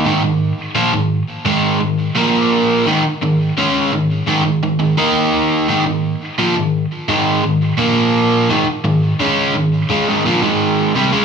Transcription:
\new Staff \with { instrumentName = "Overdriven electric guitar" } { \clef bass \time 4/4 \key bes \dorian \tempo 4 = 85 <aes, ees>16 <aes, ees>8 r16 <bes, f>16 <aes, ees>8 r16 <aes, ees aes>8 <aes, ees>8 <bes, f bes>4 | <aes, ees>16 r16 <aes, ees>8 <des aes des'>8 <aes, ees>8 <aes, ees>16 <aes, ees>16 <aes, ees>16 <aes, ees>16 <ees bes ees'>4 | <aes, ees>16 <aes, ees>8 r16 <bes, f>16 <aes, ees>8 r16 <aes, ees aes>8 <aes, ees>8 <bes, f bes>4 | <aes, ees>16 r16 <aes, ees>8 <des aes des'>8 <aes, ees>8 <des aes>16 <aes, ees>16 <bes, f>16 <aes, ees aes>8. <c g>16 <des aes>16 | }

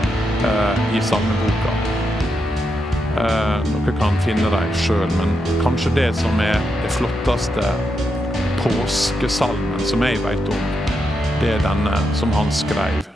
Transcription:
<<
  \new Staff \with { instrumentName = "Steel-string acoustic guitar" } { \time 6/8 \key d \lydian \tempo 4. = 55 r2. | <d a d' fis'>8 r8 <d a d' fis'>8 <d a d' fis'>8 <d a d' fis'>8 r8 | <b e' gis' b'>8 r8 <b e' gis' b'>8 <b e' gis' b'>8 <b e' gis' b'>8 r8 | <b d' fis' cis''>8 r8 <b d' fis' cis''>8 <b d' fis' cis''>8 <b d' fis' cis''>8 r8 |
<b d' g' b'>8 r8 <b d' g' b'>8 <b d' g' b'>8 <b d' g' b'>8 r8 | r2. | }
  \new Staff \with { instrumentName = "Distorted electric guitar" } { \time 6/8 \key d \lydian <a b e' a'>8 <b e' a'>8 <a b e' a'>8 <b e' a'>8 <a b e' a'>8 <b e' a'>8 | r2. | r2. | r2. |
r2. | <d a d'>2 <d a d'>4 | }
  \new Staff \with { instrumentName = "Overdriven electric guitar" } { \time 6/8 \key d \lydian <a b e' a'>8 <a b e' a'>8 <a b e' a'>4 <a b e' a'>8 <b e' a'>8 | <d a d' fis'>2~ <d a d' fis'>8 <d a d' fis'>8 | <e gis b e'>2~ <e gis b e'>8 <e gis b e'>8 | <b, fis b d'>2~ <b, fis b d'>8 <b, fis b d'>8 |
<g, d g b d'>2~ <g, d g b d'>8 <g, d g b d'>8 | <d fis a d'>2~ <d fis a d'>8 <d fis a d'>8 | }
  \new Staff \with { instrumentName = "Fingered electric bass" } { \clef bass \time 6/8 \key d \lydian a,,8 b,,8 a,8 fis,,8 a,,8 a,,8 | d,8 d,8 d,8 d,8 d,8 fis,8 | e,,8 e,,8 e,,8 e,,8 e,,8 e,,8 | b,,8 b,,8 b,,8 b,,8 b,,8 fis,,8 |
g,,8 g,,8 g,,8 g,,8 g,,8 g,,8 | d,8 d,8 d,8 d,8 d,8 d,8 | }
  \new DrumStaff \with { instrumentName = "Drums" } \drummode { \time 6/8 <bd cymr>8 cymr8 cymr8 <cymr sn>8 <bd cymr>8 cymr8 | <hh bd>8 hh8 <hh bd>8 hh8 hh8 hh8 | <hh sn>8 hh8 hh8 hh8 hh8 hh8 | <hh bd>8 hh8 <hh bd>8 hh8 hh8 hh8 |
<hh sn>8 hh8 hh8 hh8 hh8 hh8 | <hh bd>8 hh8 <hh bd>8 hh8 hh8 hh8 | }
>>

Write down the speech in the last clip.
eh, i salmeboka. Eh, dere kan finne dem sjøl, men kanskje det som er det flotteste påskesalmen som jeg vet om, det er denne som han skrev.